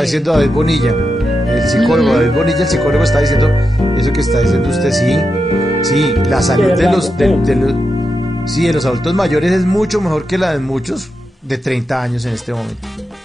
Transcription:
0.34 A#1 A#2 G3 D4 F4 G4
0.79 A#4
0.98 F2 G#3 D4
1.20 A#1 A#2 F4 C#5
1.45 D5
1.63 F2 G#3 D4 F#4
1.87 C5
2.06 D#2 D#3 C#4 F#4 A#4
2.31 C#5
2.71 A#1 C4 F#4 A#4 D5
2.92 G#1 G#3 A#4
3.35 G#1 C4 F#4 A#4
3.78 A#1 A#2 G3 D4 F4 A#4
4.25 A#4
4.43 F2 G3 D4 F4
4.64 F2 F3 C5
4.89 D5
5.07 F2 G3 D4 F4 A4
5.31 A#4
5.50 A#1 A#2 G3 D4 F4
6.16 F2 G3 D4 F4
6.37 F2 F3 G4
6.79 F2 G3 D4 F4
7.18 A#2
7.22 A#1 G3 F4
7.29 D4 F4

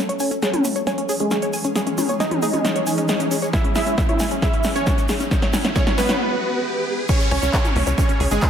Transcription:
Already playing: E3 G#3 C#4 G#4 C#5
0.00 C#4 C#5, riser
0.09 C#5, closed hi-hat
0.19 C#4 C#5 G#5, open hi-hat, shaker
0.31 C#4, closed hi-hat, shaker
0.42 C#4 G#4 C#5, snare, closed hi-hat, shaker
0.54 C#4, closed hi-hat, mid tom
0.64 C#4, open hi-hat, shaker
0.76 C#5, closed hi-hat, shaker
0.87 C#4 C#5 G#5, snare, closed hi-hat, shaker
0.98 C#4, closed hi-hat
1.09 G#4, open hi-hat, shaker
1.20 G#3 C#4 G#4, closed hi-hat, shaker
1.31 C#4, snare, closed hi-hat, shaker
1.42 C#5, closed hi-hat, shaker
1.53 G#5, open hi-hat, shaker
1.64 C#4, closed hi-hat, shaker
1.76 G#4, snare, closed hi-hat, shaker
1.87 C#4, closed hi-hat
1.98 C#4, open hi-hat, mid tom, shaker
2.09 C#5, closed hi-hat, shaker
2.20 D#4 D#5 G#5, snare, closed hi-hat, shaker
2.31 C#4, closed hi-hat, mid tom
2.42 D#4 G#4 D#5, open hi-hat, shaker
2.54 C#4, closed hi-hat, mid tom, shaker
2.65 C#4, snare, closed hi-hat, shaker
2.76 C#5, closed hi-hat
2.87 G#5, open hi-hat, shaker
2.98 C#4, closed hi-hat, shaker
3.08 G#4, snare, closed hi-hat, shaker
3.20 C#4, closed hi-hat, shaker
3.31 C#4, open hi-hat, shaker
3.42 C#5, closed hi-hat, shaker
3.53 E4 E5 G#5, kick, snare, closed hi-hat, shaker
3.64 C#4, closed hi-hat
3.75 E4 G#4 E5, snare, open hi-hat, shaker
3.87 C#4, closed hi-hat, shaker
3.98 C#4 E4 E5, kick, snare, closed hi-hat, shaker
4.09 C#5, closed hi-hat, mid tom
4.20 G#5, snare, open hi-hat, shaker
4.31 C#4, closed hi-hat, shaker
4.42 E4 G#4 E5, kick, snare, closed hi-hat, shaker
4.53 C#4, closed hi-hat
4.63 C#4, snare, open hi-hat, shaker
4.76 C#4 C#5, closed hi-hat, shaker
4.87 G#5, kick, snare, closed hi-hat, shaker
4.98 C#4, closed hi-hat, shaker
5.09 G#4, snare, open hi-hat, shaker
5.20 C#4, closed hi-hat, shaker
5.31 C#4, kick, snare, closed hi-hat, shaker
5.42 C#5, snare, closed hi-hat
5.53 G#5, snare, open hi-hat, mid tom, shaker
5.65 C#4, snare, closed hi-hat, shaker
5.76 C#4 G#4 C#5, kick, snare, closed hi-hat, shaker
5.87 C#4, snare, closed hi-hat, mid tom
5.98 B3 C#4 B4, snare, open hi-hat, shaker
6.09 C#5, snare, closed hi-hat, mid tom, shaker
7.09 C#3 E3 G#3 C#4 G#4 C#5, kick, closed hi-hat, crash, downlifter, shaker
7.20 C#5, closed hi-hat, shaker
7.31 C#2 C#4 C#5 G#5, open hi-hat
7.42 C#2 C#4, closed hi-hat, shaker
7.53 C#4 G#4 C#5, kick, clap, closed hi-hat, shaker
7.65 C#4, closed hi-hat, mid tom, shaker
7.76 C#2 C#4, open hi-hat
7.87 C#2 C#5, closed hi-hat, shaker
7.98 C#4 C#5 G#5, kick, closed hi-hat, shaker
8.09 C#4, closed hi-hat, shaker
8.20 C#2 G#4, open hi-hat
8.31 G#1 G#3 C#4 G#4, closed hi-hat, shaker
8.41 C#4, kick, clap, closed hi-hat, shaker

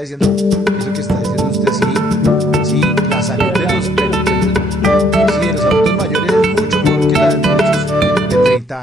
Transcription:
0.20 G2 D3 G3 A3 G4 A4, low conga, shaker
0.25 D5
0.38 shaker
0.51 A4, high conga, shaker
0.67 cross-stick, high conga, shaker
0.81 G4, shaker
0.95 shaker
1.10 A4, high conga, low conga
1.24 B4, high conga, shaker
1.38 A4, low conga, shaker
1.54 shaker
1.67 B4, cross-stick, shaker
1.82 A4, cross-stick, high conga, shaker
1.96 A4, cross-stick, shaker
2.11 high conga, shaker
2.22 D2 A2 D3 F#3 A3 F4, high conga, low conga, shaker
2.27 D5
2.32 F#4
2.40 shaker
2.54 A4, low conga, shaker
2.69 shaker
2.82 B4, high conga, shaker
2.97 cross-stick, high conga, shaker
3.11 A4, shaker
3.26 shaker
3.40 A4, high conga, low conga
3.55 B4, cross-stick, high conga, shaker
3.69 A4, low conga, shaker
3.84 shaker
3.98 B4, cross-stick, shaker
4.13 A4, high conga, shaker
4.26 A4, cross-stick, shaker
4.42 high conga, shaker
4.55 cross-stick, high conga, low conga, shaker
4.71 shaker
4.82 G2 D3 G3 A3 G4 A4 D5, low conga, shaker
4.87 D5
4.99 shaker
5.13 A4 E5, high conga, shaker
5.28 A4 D5, cross-stick, high conga, shaker
5.42 B4, shaker
5.57 D5, shaker
5.71 A4 D5, high conga, low conga
5.86 D5, high conga, shaker
6.00 low conga, shaker
6.15 B4, shaker
6.29 A4, cross-stick, shaker
6.43 A4, high conga, shaker
6.57 cross-stick, shaker
6.72 B4, high conga, shaker
6.84 D2 A2 D3 F#3 D4 F#4 A4, high conga, low conga, shaker
6.89 A4
7.02 shaker
7.15 A4 E5, low conga, shaker
7.30 shaker
7.43 B4 D5, high conga, shaker
7.59 A4 E5, cross-stick, high conga, shaker
7.73 B4, shaker
7.87 D5, shaker
8.02 D5, high conga, low conga
8.16 D5, cross-stick, high conga, shaker
8.30 B4, low conga, shaker
8.46 B4, shaker

